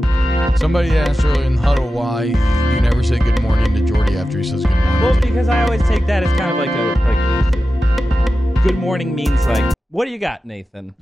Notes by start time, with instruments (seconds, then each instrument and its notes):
Already playing: analog synth pad C3 F4
0.03 808-style bass C2, tonewheel organ F3 C4 A#4, analog synth pad C4, kick
0.48 808-style bass C2, kick
0.61 cross-stick
0.90 808-style bass A#1, tonewheel organ F3 C4 A#4, kick
1.06 cross-stick
1.19 808-style bass C2, tonewheel organ F3 C4 A#4, kick
1.35 cross-stick
1.63 808-style bass A#1, tonewheel organ F3 C4 A#4, kick
1.77 cross-stick
2.34 808-style bass D2, analog synth pad D3, tonewheel organ F3 D4 C5, kick
2.79 808-style bass D2, kick
2.92 cross-stick
3.20 808-style bass C2, tonewheel organ F3 D4 C5, kick
3.37 cross-stick
3.49 808-style bass D2, tonewheel organ F3 D4 C5, kick
3.65 cross-stick
3.94 808-style bass C2, tonewheel organ F3 D4 C5, kick
4.07 cross-stick
4.65 808-style bass D2, tonewheel organ F3 D4 C5, kick
5.10 808-style bass D2, kick
5.22 cross-stick
5.51 808-style bass C2, tonewheel organ F3 D4 C5
5.67 cross-stick
5.80 808-style bass D2, tonewheel organ F3 D4 C5, kick
5.96 cross-stick
6.25 808-style bass C2, tonewheel organ F3 D4 C5
6.38 cross-stick
6.66 tonewheel organ F3 D4 C5
6.95 808-style bass C2, analog synth pad C3 A#3, tonewheel organ F3 C4 A#4, kick
7.41 808-style bass C2, kick
7.53 cross-stick
7.82 808-style bass A#1, tonewheel organ F3 C4 A#4, kick
7.98 cross-stick
8.11 808-style bass C2, tonewheel organ F3 C4 A#4, kick
8.27 cross-stick
8.56 808-style bass A#1, tonewheel organ F3 C4 A#4, kick
8.69 cross-stick
9.26 808-style bass C2, tonewheel organ F3 C4 A#4, kick, shaker
9.42 shaker
9.55 shaker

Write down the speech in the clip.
Somebody asked earlier in the huddle why you never say good morning to Jordy after he says good morning. Well, to you. because I always take that as kind of like a like just a good morning means like what do you got, Nathan?